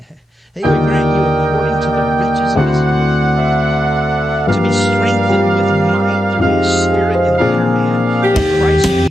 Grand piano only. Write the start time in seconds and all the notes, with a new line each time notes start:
0.64 D#2 D3 D#3 F4 G4
2.56 D2 D3 C4 E4
2.60 F#4
4.47 G2 F3 A#3 D4
4.52 G4
5.29 G3 C4 F4 G4
6.38 F2 F3
6.43 G#3 D#4
6.49 G4
6.92 G#4
7.15 C5
7.40 A#2 F3 C4 D4 G#4